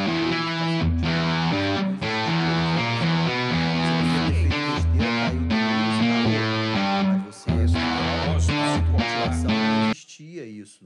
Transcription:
0.07 E2 E3
0.31 E3 E4
0.81 E2
1.03 E2 E3
1.52 G2 G3
1.78 muted distorted electric guitar stroke
2.02 A2 A3
2.26 E2 E3
2.77 A#2 A#3
3.01 E2 E3
3.26 B2 B3
3.51 E2 E3
4.00 E2 E3
4.26 E2
4.51 D3 D4
4.76 E2
5.00 A#2 A#3
5.26 E2
5.50 A2 A3
6.00 A#2 A#3
6.25 A2 A3
6.74 G2 G3
7.49 E2
7.74 E2 E3
7.99 E2 E3
8.24 E2
8.48 D3 D4
8.74 E2
8.98 A#2 A#3
9.23 E2
9.48 A2 A3

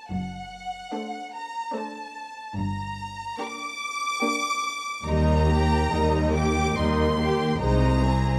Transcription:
Already playing: A5
0.11 F#1 F#2 F#5
0.93 A3 D4 A4 C5
1.36 A#5
1.73 A3 D4 A4 C5 A5
2.56 G1 G2 A#5
3.40 A#3 D4 G4 A#4 D6
4.22 A#3 D4 G4 A#4
5.05 D#2 G3 D#4 A#4 D#5 A#5
5.49 A#3 G4 G5
5.91 D#2 G3 D#4 A#4 D#5
6.33 A#3 G4 G5 D6
6.74 D#2 G3 D#4 A#4 D#5 C6
7.19 A#3 G4 G5
7.60 C2 G#3 D#4 C5 D#5 A#5
8.02 C4 G#4 C5

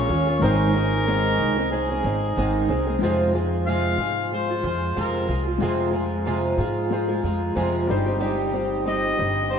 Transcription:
Already playing: F4 G#4 A#4 C#5 F5 G#5 C#6
0.09 D#2 G#3 C#4 F4 G#4
0.27 C#4 F4 G#4
0.39 G#1 G#2 D#3 G#3 C4 D#4 A#4 C5 D#5 D#6
0.43 G#3 C4 D#4 G#4
0.74 G#3 C4 D#4 G#4
1.07 G#2 D#3 G#3 C4 D#4 G#4
1.39 C2
1.57 G#3 C4 D#4 G#4
1.71 G#3 C4 D#4 G#4
1.90 G#3 C4 D#4 G#4
2.04 G#1 G#3 C4 D#4 G#4
2.37 G#1 G#2 D#3 G#3 C4 D#4 G#4
2.69 C2 G#3 C4 D#4 G#4
2.87 G#3 C4 D#4 G#4
2.99 F2 G#3 F4 G#4 C5 F5 C6
3.03 C3 F3 G#3 F4 G#4 C5
3.34 F3 G#3 F4 G#4
3.67 F2 C3 F3 G#3 F4 G#4 F5
3.98 G#2 F3 G#3 F4 G#4
4.32 F3 G#3 F4 G#4 C5
4.49 F3 G#3 F4 G#4
4.63 F2 F3 G#3 F4 G#4 C5
4.96 F2 C3 F3 G#3 F4 G#4 A#4
5.28 C2 F3 G#3 F4 G#4
5.46 F3 G#3 F4 G#4
5.58 F2 C3 F3 G#3 F4 A#5
5.62 G#4
5.92 F3 G#3 F4 G#4
6.25 F2 C3 F3 G#3 F4 G#4
6.58 G#2 F3 G#3 F4 G#4
6.90 F3 G#3 F4 G#4 C5
7.08 F3 G#3 F4 G#4
7.23 F2 F3 G#3 F4 G#4
7.55 F2 C3 F3 G#3 F4 G#4
7.87 G1 G3 C4 D#4 C5 D#5 G5 D#6
7.91 G4
8.06 C4 D#4 G4
8.20 G3 C4 D#4 G4
8.53 G3 C4 D#4 G4
8.86 G3 C4 D#4 G4 D#5
9.18 G1 G3 C4 D#4 G4
9.51 G3 C4 D#4 G4 C5

